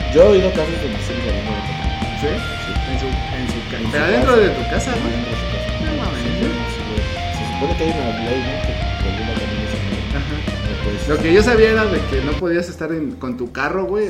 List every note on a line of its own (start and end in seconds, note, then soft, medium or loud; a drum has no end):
0.01 0.14 C1 loud
0.01 0.18 C2 medium
0.01 0.19 G2 medium
0.01 0.19 C3 loud
0.01 0.35 D#5 medium
0.01 kick medium
0.18 0.32 C1 medium
0.18 0.35 C2 loud
0.18 0.36 G2 medium
0.18 0.37 C3 loud
0.18 kick medium
0.18 crash medium
0.36 0.51 C1 loud
0.36 0.54 C2 medium
0.36 0.55 G2 medium
0.36 0.55 C3 loud
0.36 0.56 D#5 loud
0.55 0.69 C1 medium
0.55 0.72 C2 loud
0.55 0.72 G2 loud
0.55 0.74 C3 loud
0.55 0.89 C5 medium
0.55 snare loud
0.55 crash medium
0.74 0.88 C1 loud
0.74 0.90 C2 medium
0.74 0.90 G2 loud
0.74 0.91 C3 loud
0.91 1.07 G1 loud
0.91 1.08 C2 loud
0.91 1.09 G2 loud
0.91 1.09 C3 loud
0.91 crash medium
1.10 1.25 C1 medium
1.10 1.27 C2 medium
1.10 1.27 G2 medium
1.10 1.28 C3 medium
1.10 1.29 C5 loud
1.27 1.43 D#1 loud
1.27 1.46 D#2 loud
1.27 1.46 A#2 loud
1.27 1.48 D#3 loud
1.27 1.33 D#5 medium
1.27 kick loud
1.27 crash medium
1.47 1.62 C2 loud
1.47 1.64 D#2 medium
1.47 1.64 A#2 medium
1.47 1.66 D#3 medium
1.47 1.81 G5 loud
1.65 1.82 D#2 loud
1.65 1.80 D#2 medium
1.65 1.82 A#2 loud
1.65 1.84 D#3 medium
1.65 crash medium
1.82 1.98 D#1 loud
1.82 2.00 D#2 medium
1.82 2.01 A#2 medium
1.82 2.02 D#3 loud
1.82 2.30 G5 loud
1.82 kick medium
2.02 2.16 D#1 loud
2.02 2.19 D#2 loud
2.02 2.19 A#2 loud
2.02 2.20 D#3 loud
2.02 snare loud
2.02 crash medium
2.20 2.35 C1 loud
2.20 2.37 D#2 medium
2.20 2.38 A#2 loud
2.20 2.38 D#3 loud
2.27 2.37 D#5 loud
2.37 2.53 D#1 loud
2.37 2.56 D#2 loud
2.37 2.56 A#2 loud
2.37 2.57 D#3 loud
2.37 2.75 F5 medium
2.37 crash medium
2.57 2.71 D#1 medium
2.57 2.74 D#2 medium
2.57 2.74 A#2 medium
2.57 2.75 D#3 medium
2.75 2.89 D#1 loud
2.75 2.93 D#2 loud
2.75 2.94 A#2 loud
2.75 2.94 D#3 loud
2.75 3.27 G5 medium
2.75 kick loud
2.75 crash medium
2.94 3.08 D#1 loud
2.94 3.11 D#2 loud
2.94 3.12 A#2 loud
2.94 3.12 D#3 medium
2.94 kick medium
3.12 3.26 D#1 loud
3.12 3.29 D#2 medium
3.12 3.30 A#2 loud
3.12 3.31 D#3 loud
3.12 kick loud
3.12 crash medium
3.31 3.45 D#1 loud
3.31 3.48 D#2 medium
3.31 3.49 A#2 medium
3.31 3.49 D#3 medium
3.49 3.63 D#1 medium
3.49 3.65 D#2 loud
3.49 3.65 A#2 loud
3.49 3.66 D#3 loud
3.49 snare loud
3.49 crash medium
3.66 3.81 D#1 loud
3.66 3.83 D#2 medium
3.66 3.84 A#2 loud
3.66 3.85 D#3 loud
3.85 3.99 A#1 loud
3.85 4.03 D#2 medium
3.85 4.04 A#2 loud
3.85 4.05 D#3 loud
3.85 crash medium
4.04 4.17 D#1 medium
4.04 4.21 D#2 medium
4.04 4.22 A#2 medium
4.04 4.22 D#3 medium
4.04 4.24 C5 loud
4.22 4.36 A#1 loud
4.22 4.40 A#2 loud
4.22 4.41 F3 loud
4.22 4.42 A#3 loud
4.22 4.42 D5 medium
4.22 kick loud
4.22 crash medium
4.40 4.54 G#1 loud
4.40 4.58 A#2 medium
4.40 4.59 F3 loud
4.40 4.60 A#3 medium
4.40 4.60 F5 medium
4.59 4.73 A#1 medium
4.59 4.76 A#2 medium
4.59 4.77 F3 loud
4.59 4.77 A#3 loud
4.59 4.77 F5 medium
4.59 crash medium
4.77 4.91 A#1 loud
4.77 4.93 A#2 loud
4.77 4.95 F3 medium
4.77 4.95 A#3 loud
4.77 4.96 F5 loud
4.77 kick medium
4.94 5.09 A#1 medium
4.94 5.11 A#2 loud
4.94 5.13 F3 loud
4.94 5.13 A#3 loud
4.94 5.22 D5 loud
4.94 snare loud
4.94 crash medium
5.13 5.27 G#1 loud
5.13 5.30 A#2 medium
5.13 5.32 F3 loud
5.13 5.32 A#3 loud
5.24 5.33 D#5 loud
5.31 5.45 A#1 loud
5.31 5.48 A#2 medium
5.31 5.50 F3 medium
5.31 5.50 A#3 loud
5.31 5.52 D5 loud
5.31 crash medium
5.49 5.63 A#1 medium
5.49 5.67 A#2 medium
5.49 5.69 F3 medium
5.49 5.69 A#3 loud
5.49 5.70 D#5 loud
5.68 5.83 A#1 loud
5.68 5.86 A#2 loud
5.68 5.87 F3 loud
5.68 5.87 A#3 loud
5.68 5.90 D#5 loud
5.68 kick loud
5.68 crash medium
5.87 6.01 A#1 loud
5.87 6.05 A#2 medium
5.87 6.06 F3 medium
5.87 6.06 A#3 medium
5.87 6.25 D5 loud
5.87 kick medium
6.05 6.19 A#1 loud
6.05 6.23 A#2 loud
6.05 6.24 F3 medium
6.05 6.24 A#3 loud
6.05 kick medium
6.05 crash medium
6.23 6.37 A#1 loud
6.23 6.41 A#2 medium
6.23 6.42 F3 medium
6.23 6.42 A#3 loud
6.23 6.44 D5 loud
6.42 6.56 A#1 loud
6.42 6.60 A#2 loud
6.42 6.60 F3 loud
6.42 6.62 A#3 loud
6.42 6.78 A#4 loud
6.42 snare loud
6.42 crash medium
6.59 6.74 A#1 loud
6.59 6.78 A#2 loud
6.59 6.79 F3 medium
6.59 6.80 A#3 loud
6.78 6.92 D#1 loud
6.78 6.97 A#2 loud
6.78 6.97 F3 loud
6.78 6.97 A#3 loud
6.78 crash medium
6.97 7.11 F1 medium
6.97 7.15 F2 loud
6.97 7.16 C3 loud
6.97 7.17 F3 loud
6.97 7.15 C5 loud
6.97 kick loud
6.97 crash loud
7.15 7.29 F1 medium
7.15 7.35 F2 loud
7.15 7.35 C3 loud
7.15 7.36 F3 loud
7.15 7.35 F5 loud
7.15 crash medium
7.34 7.48 D#2 loud
7.34 7.52 F2 medium
7.34 7.53 C3 loud
7.34 7.53 F3 loud
7.34 7.72 G#5 loud
7.52 7.66 F2 loud
7.52 7.71 F2 loud
7.52 7.72 C3 loud
7.52 7.72 F3 loud
7.52 crash medium
7.71 7.85 F1 loud
7.71 7.90 F2 medium
7.71 7.90 C3 medium
7.71 7.91 F3 medium
7.71 7.91 G#5 loud
7.71 kick medium
7.89 8.04 F1 medium
7.89 8.09 F2 loud
7.89 8.09 C3 loud
7.89 8.10 F3 loud
7.89 8.18 F5 loud
7.89 snare loud
7.89 crash medium
8.08 8.22 D#1 loud
8.08 8.27 F2 medium
8.08 8.27 C3 medium
8.08 8.28 F3 loud
8.18 8.28 G5 loud
8.26 8.40 F1 loud
8.26 8.45 F2 loud
8.26 8.46 C3 loud
8.26 8.46 F3 loud
8.26 8.45 G#5 loud
8.26 crash medium
8.44 8.59 D1 medium
8.44 8.63 F2 medium
8.44 8.63 C3 medium
8.44 8.63 F3 loud
8.44 8.79 D#5 loud
8.64 8.78 C1 loud
8.64 8.81 C2 loud
8.64 8.81 G2 loud
8.64 8.82 C3 loud
8.64 kick loud
8.64 crash medium
8.80 8.96 C1 loud
8.80 8.99 C2 medium
8.80 8.99 G2 medium
8.80 9.00 C3 medium
8.80 8.99 F5 medium
8.80 kick medium
9.00 9.14 C1 loud
9.00 9.18 C2 loud
9.00 9.19 G2 loud
9.00 9.19 C3 loud
9.00 9.17 F5 loud
9.00 kick medium
9.00 crash medium
9.17 9.33 C1 medium
9.17 9.36 C2 medium
9.17 9.37 G2 medium
9.17 9.37 C3 medium
9.17 9.37 G5 loud
9.36 9.51 C1 medium
9.36 9.54 C2 medium
9.36 9.55 G2 loud
9.36 9.56 C3 loud
9.36 9.70 C5 medium
9.36 snare loud
9.36 crash medium
9.55 9.70 C1 loud
9.55 9.72 C2 medium
9.55 9.73 G2 medium
9.55 9.73 C3 loud
9.73 9.87 G1 medium
9.73 9.91 C2 medium
9.73 9.91 G2 loud
9.73 9.92 C3 loud
9.73 snare medium
9.91 10.05 C1 medium
9.91 10.09 C2 medium
9.91 10.09 G2 medium
9.91 10.10 C3 loud
9.91 snare loud
10.10 10.45 C1 medium
10.10 10.46 C2 medium
10.10 10.46 G2 loud
10.10 10.47 C3 loud
10.10 kick loud
10.10 crash medium
10.29 crash medium
10.46 10.64 C1 medium
10.46 10.62 C2 medium
10.46 10.62 G2 medium
10.46 10.54 D#5 medium
10.46 snare loud
10.46 crash medium
10.55 10.64 D5 medium
10.64 10.83 C#1 loud
10.64 10.83 C#2 medium
10.64 10.84 G#2 loud
10.64 10.84 C#3 loud
10.64 10.73 C5 medium
10.64 kick loud
10.64 crash medium
10.73 10.80 A#4 medium
10.80 11.01 A#1 medium
10.80 11.01 A#2 medium
10.80 11.01 F3 loud
10.80 11.19 C5 medium
10.80 kick medium
10.80 crash medium
10.85 11.02 A#3 loud
11.01 11.19 C1 medium
11.01 11.17 C2 medium
11.01 11.17 G2 medium
11.01 kick medium
11.01 crash medium
11.20 11.37 G#1 loud
11.20 11.38 G#2 loud
11.20 11.39 D#3 medium
11.20 11.39 G#3 medium
11.20 snare loud
11.20 crash medium
11.29 11.38 G5 medium
11.37 11.56 C1 medium
11.37 11.54 C2 medium
11.37 11.54 G2 medium
11.37 11.47 F5 loud
11.37 kick medium
11.37 crash medium
11.48 11.57 D5 medium
11.58 11.92 C1 medium
11.58 11.93 C2 loud
11.58 11.93 G2 loud
11.58 11.95 C3 loud
11.58 11.66 D#5 medium
11.58 kick loud
11.58 crash medium
11.67 11.76 D5 medium
11.76 11.85 A#4 medium
11.76 crash medium
11.85 11.93 D5 medium
11.93 12.11 C1 medium
11.93 12.09 C2 medium
11.93 12.09 G2 medium
11.93 12.03 D#5 medium
11.93 snare loud
11.93 crash medium
12.03 12.12 D5 medium
12.11 12.30 C#1 loud
12.11 12.30 C#2 medium
12.11 12.30 G#2 medium
12.11 12.31 C#3 medium
12.11 12.22 C5 medium
12.11 kick loud
12.11 crash medium
12.22 12.33 A#4 medium
12.31 12.39 A#1 medium
12.31 12.39 A#2 loud
12.31 12.39 F3 loud
12.31 12.39 A#3 loud
12.31 12.39 C5 medium
12.31 kick medium
12.31 crash medium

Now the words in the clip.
Yo he oído casos donde se les avienta la patrulla. ¿Sí? Sí. En su, en su casa. En Pero su adentro casa. de tu casa, güey. dentro de su casa. No mames, Sí, ¿eh? güey, sí, güey. Se supone que hay una ley, ¿no? Que regula también esa madre. Ajá. No puedes... Lo que yo sabía era de que no podías estar en- con tu carro, güey,